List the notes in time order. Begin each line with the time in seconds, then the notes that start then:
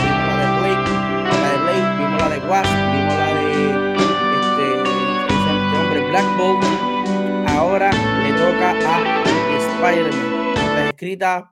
Already playing: C2 C3 E3 G3 D4 E4 G4 C5 E5 C6
0.00 E4
0.19 G3
0.40 G3 D4 E4, closed hi-hat
0.64 D4
0.86 E3 G3 D4 E4, kick, closed hi-hat
1.09 D4
1.25 F#4
1.30 C3 E3 G3 D4 E4, snare, closed hi-hat
1.54 G3
1.75 E3 G3 D4 E4, closed hi-hat
1.99 D4
2.19 G3 D4 E4, kick, closed hi-hat
2.43 D4
2.63 G1 G3 B3 D4 G4 B4 F#5, kick, closed hi-hat
2.87 B3
3.10 B3 D4, closed hi-hat
3.32 D4
3.53 G3 B3 D4, closed hi-hat
3.75 D4
3.96 G3 B3 D4 F#4 D5, snare, closed hi-hat
4.20 B3
4.40 G3 B3 D4 F#4, closed hi-hat
4.64 D4
4.84 B3 D4 F#4 C#5, closed hi-hat
5.08 D4
5.28 G1 G3 B3 D4 F#4 B4, kick, closed hi-hat
5.51 B3
5.72 B3 D4 F#4, closed hi-hat
5.95 D4
6.16 G3 B3 D4 F#4, snare, closed hi-hat
6.38 D4
6.60 G3 B3 D4 F#4, snare, closed hi-hat
6.82 B3
7.04 G3 B3 D4 F#4, closed hi-hat
7.26 D4
7.47 B3 D4 F#4, kick, closed hi-hat
7.69 D4
7.91 A1 A2 E3 A3 B3 C#4 E4 A4 B4 E5 A5 C#6, kick, closed hi-hat
8.14 C#4
8.35 B3 C#4 E4 B4, closed hi-hat
8.58 E4
8.80 E3 B3 C#4 E4 B4, closed hi-hat
8.89 B4
8.97 A4
9.02 E4 G4
9.16 A4
9.23 A2 E3 A3 B3 C#4 E4 B4, snare, closed hi-hat
9.46 C#4
9.67 E3 B3 C#4 E4 B4, closed hi-hat
9.90 E4
10.11 B3 C#4 E4 B4, closed hi-hat
10.34 E4
10.56 D2 D3 A3 D4 F#4 A4 D5 F#5 D6, kick, closed hi-hat
10.79 D4